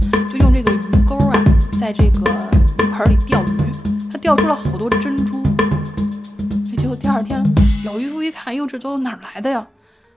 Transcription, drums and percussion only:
0.02 high conga, shaker
0.13 cross-stick, high conga, shaker
0.28 shaker
0.40 kick, low conga, shaker
0.55 shaker
0.66 cross-stick, high conga, shaker
0.82 shaker
0.93 kick, high conga, shaker
1.08 shaker
1.20 high conga, low conga, shaker
1.34 cross-stick, high conga, shaker
1.46 kick, low conga, shaker
1.61 shaker
1.73 high conga, shaker
1.87 shaker
1.99 kick, shaker
2.14 high conga, shaker
2.26 cross-stick, high conga, shaker
2.40 shaker
2.53 kick, low conga, shaker
2.67 shaker
2.79 cross-stick, high conga, shaker
2.94 shaker
3.05 kick, high conga, shaker
3.20 shaker
3.32 cross-stick, high conga, low conga, shaker
3.47 high conga, shaker
3.59 low conga, shaker
3.73 shaker
3.85 high conga, shaker
3.99 shaker
4.12 shaker
4.27 high conga, shaker
4.38 cross-stick, high conga, shaker
4.53 shaker
4.65 low conga, shaker
4.80 shaker
4.91 cross-stick, high conga, shaker
5.07 shaker
5.18 high conga, shaker
5.32 shaker
5.45 high conga, low conga, shaker
5.59 cross-stick, high conga, shaker
5.71 low conga, shaker
5.85 shaker
5.97 high conga, shaker
6.12 shaker
6.24 shaker
6.39 high conga, shaker
6.51 high conga, shaker
6.65 shaker
6.77 low conga, shaker
6.92 shaker
7.03 high conga, shaker
7.19 shaker
7.30 high tom, high conga, shaker
7.45 mid tom, shaker
7.57 kick, crash, high conga

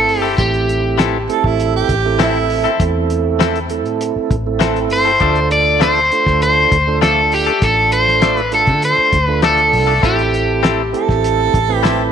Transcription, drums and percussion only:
0.09 open hi-hat
0.38 kick, closed hi-hat
0.54 closed hi-hat
0.69 closed hi-hat
0.99 snare, closed hi-hat
1.30 closed hi-hat
1.44 kick
1.60 closed hi-hat
1.89 kick, closed hi-hat
2.19 snare, closed hi-hat
2.50 open hi-hat
2.65 closed hi-hat
2.80 kick, closed hi-hat
3.10 closed hi-hat
3.40 snare, closed hi-hat
3.56 closed hi-hat
3.70 closed hi-hat
3.86 closed hi-hat
4.01 closed hi-hat
4.31 kick, closed hi-hat
4.60 snare, closed hi-hat
4.76 closed hi-hat
4.90 open hi-hat
5.20 kick, closed hi-hat
5.35 closed hi-hat
5.51 closed hi-hat
5.81 snare, closed hi-hat
6.12 closed hi-hat
6.27 kick, snare
6.42 closed hi-hat
6.72 kick, closed hi-hat
7.02 snare, closed hi-hat
7.32 open hi-hat
7.47 closed hi-hat
7.62 kick, closed hi-hat
7.92 closed hi-hat
8.08 snare
8.22 snare, closed hi-hat
8.37 closed hi-hat
8.52 closed hi-hat
8.67 kick, closed hi-hat
8.82 closed hi-hat
9.13 kick, closed hi-hat
9.42 snare, closed hi-hat
9.58 closed hi-hat
9.73 open hi-hat
10.03 kick, closed hi-hat
10.19 closed hi-hat
10.34 closed hi-hat
10.64 snare, closed hi-hat
10.94 closed hi-hat
11.09 kick, snare
11.24 closed hi-hat
11.54 kick, closed hi-hat
11.85 snare, closed hi-hat

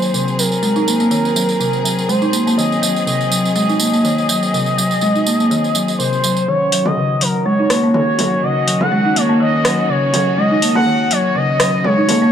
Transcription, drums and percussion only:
0.02 tambourine
0.14 tambourine
0.28 tambourine
0.39 tambourine
0.52 tambourine
0.63 tambourine
0.76 tambourine
0.88 tambourine
1.00 tambourine
1.11 tambourine
1.25 tambourine
1.36 tambourine
1.49 tambourine
1.60 tambourine
1.73 tambourine
1.85 tambourine
1.99 tambourine
2.09 tambourine
2.22 tambourine
2.33 tambourine
2.47 tambourine
2.59 tambourine
2.72 tambourine
2.83 tambourine
2.96 tambourine
3.07 tambourine
3.21 tambourine
3.32 tambourine
3.45 tambourine
3.56 tambourine
3.69 tambourine
3.80 tambourine
3.94 tambourine
4.05 tambourine
4.18 tambourine
4.29 tambourine
4.43 tambourine
4.54 tambourine
4.66 tambourine
4.78 tambourine
4.91 tambourine
5.01 tambourine
5.15 tambourine
5.27 tambourine
5.40 tambourine
5.51 tambourine
5.64 tambourine
5.75 tambourine
5.88 tambourine
6.00 tambourine
6.13 tambourine
6.24 tambourine
6.37 tambourine
6.72 open hi-hat
6.86 mid tom
7.21 open hi-hat
7.70 cross-stick, open hi-hat
7.94 mid tom
8.19 open hi-hat, mid tom
8.68 open hi-hat
8.81 mid tom
9.16 open hi-hat
9.65 cross-stick, open hi-hat
10.14 open hi-hat, mid tom
10.62 open hi-hat
10.76 mid tom
11.11 open hi-hat
11.60 cross-stick, open hi-hat
11.84 mid tom
12.09 open hi-hat, mid tom

